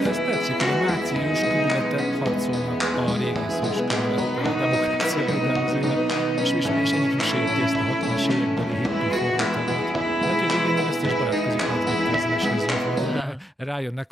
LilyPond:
<<
  \new Staff \with { instrumentName = "Upright piano" } { \time 4/4 \key e \major \tempo 4 = 109 <e gis b b'>1 | <gis b e' b'>2~ <gis b e' b'>8 <gis b e' gis'>4 <b dis' fis' dis''>8~ | <b dis' fis' dis''>2.~ <b dis' fis' dis''>8 r8 | <cis' e' a' e''>2.~ <cis' e' a' e''>8 <cis' e' a' e''>8 |
<b e' gis' e''>1 | <b e' gis' e''>2. <b e' gis' fis''>8 <b dis' fis' dis''>8 | }
  \new Staff \with { instrumentName = "Cello" } { \time 4/4 \key e \major e'4 fis'8 e'8 dis'4. cis'8 | b2 r4 b4 | dis'4 e'8 dis'4 dis'4 cis'8 | cis'4 e'2 cis'8 cis'8 |
e'8 fis'8 e'4 e'2 | e'8 dis'8 e'2 b4 | }
  \new Staff \with { instrumentName = "Steel-string acoustic guitar" } { \time 4/4 \key e \major <e gis b e' gis'>8 <gis b e' gis'>8 <e gis b e' gis'>16 <b e' gis'>16 <gis b e' gis'>16 <b e' gis'>8 <b e' gis'>16 <gis b e' gis'>16 <b e' gis'>16 <e gis b e' gis'>8 <gis b e' gis'>16 <b e' gis'>16 | <e gis b e' gis'>8 <gis b e' gis'>8 <e gis b e' gis'>16 <b e' gis'>16 <gis b e' gis'>16 <b e' gis'>8 <b e' gis'>16 <gis b e' gis'>16 <b e' gis'>16 <e gis b e' gis'>8 <fis b dis' b'>8 | <b, dis fis b dis' b'>8 <fis b dis' b'>8 <b, dis fis b dis' b'>16 <fis b dis' b'>16 <fis b dis' b'>16 <fis b dis' b'>8 <fis b dis' b'>16 <fis b dis' b'>16 <fis b dis' b'>16 <b, dis fis b dis' b'>8 <fis b dis' b'>8 | <a, e a cis' e' a'>8 <a cis' e' a'>8 <a, e a cis' e' a'>16 <a cis' e' a'>16 <a cis' e' a'>16 <a cis' e' a'>8 <a cis' e' a'>16 <a cis' e' a'>16 <a cis' e' a'>16 <a, e a cis' e' a'>8 <a cis' e' a'>8 |
<e gis b e' gis'>8 <gis b e' gis'>8 <e gis b e' gis'>16 <b e' gis'>16 <gis b e' gis'>16 <b e' gis'>8 <b e' gis'>16 <gis b e' gis'>16 <b e' gis'>16 <e gis b e' gis'>8 <gis b e' gis'>16 <b e' gis'>16 | <e gis b e' gis'>8 <gis b e' gis'>8 <e gis b e' gis'>16 <b e' gis'>16 <gis b e' gis'>16 <b e' gis'>8 <b e' gis'>16 <gis b e' gis'>16 <b e' gis'>16 <e gis b e' gis'>8 <fis b dis' b'>16 <fis b dis' b'>16 | }
  \new Staff \with { instrumentName = "Five-string banjo" } { \time 4/4 \key e \major <e e'>8 b8 gis8 b4 b8 gis8 b8 | <e e'>8 b8 gis8 b8 e'8 b8 gis8 dis8 | <dis fis'>8 dis'8 b8 dis'8 fis'8 dis'8 b8 dis'8 | <e e'>8 cis'8 a8 cis'8 e'8 cis'8 a8 cis'8 |
<e e'>8 b8 gis8 b8 e'8 b8 gis8 b8 | <e e'>8 b8 gis8 b8 e'8 b8 gis8 fis8 | }
  \new Staff \with { instrumentName = "Upright bass" } { \clef bass \time 4/4 \key e \major e,4. e,4 b,,4. | e,4. e,4 b,,4 b,,8~ | b,,4. b,,4 b,,4. | a,,4. a,,4 e,,4. |
e,4. e,4 b,,4. | e,4. e,4 b,,4 b,,8 | }
  \new DrumStaff \with { instrumentName = "Drums" } \drummode { \time 4/4 bd8 tamb8 hc8 tamb8 bd8 tamb8 hc8 tamb8 | bd8 tamb8 hc8 tamb8 bd8 tamb8 hc8 tamb8 | bd8 tamb8 hc8 tamb8 bd8 tamb8 hc8 tamb8 | bd8 tamb8 hc8 tamb8 bd8 tamb8 sn16 tommh16 toml16 tomfh16 |
bd8 tamb8 hc8 tamb8 bd8 tamb8 hc8 tamb8 | bd8 tamb8 hc8 tamb8 bd8 tamb8 hc8 tamb8 | }
>>